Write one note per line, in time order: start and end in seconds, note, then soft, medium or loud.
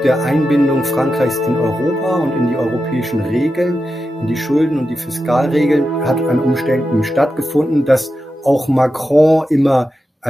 0.00 4.77 E3 medium
0.00 4.80 E4 medium
0.00 4.80 A4 medium
0.00 4.82 A4 medium
0.00 4.81 C#5 medium
0.00 4.82 A5 medium
4.78 8.83 E3 medium
4.96 8.84 E4 medium
5.14 8.84 G#4 medium
5.31 8.85 B4 medium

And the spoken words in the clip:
der Einbindung Frankreichs in Europa und in die europäischen Regeln, in die Schulden und die Fiskalregeln, hat ein Umdenken stattgefunden, das auch Macron immer äh,